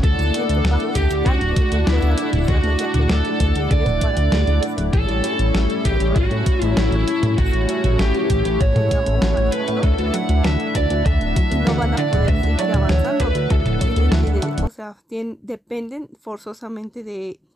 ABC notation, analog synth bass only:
X:1
M:4/4
L:1/16
Q:1/4=98
K:D
V:1 name="Analog synth bass" clef=bass
D,, D,, z D,, D,, z D,, D,, D,, D,,, z D,, D,, D,, z D,,, | D,, D,, z D,, D,, z D,, D,, D,, D,,, z D,, D,, D,, z D,,, | A,,, A,,, z A,,, A,,, z A,,, A,,, A,,, A,, z A,,, A,,, A,,, z A,, | A,,, A,,, z A,,, A,,, z A,,, A,,, A,,, A,, z A,,, A,,, A,,, z A,, |
D,, D,, z D,, D,, z D,, D,, D,, D,,, z D,, D,, D,, z D,,, | D,, D,, z D,, D,, z D,, D,, D,, D,,, z D,, D,, D,, z D,,, |]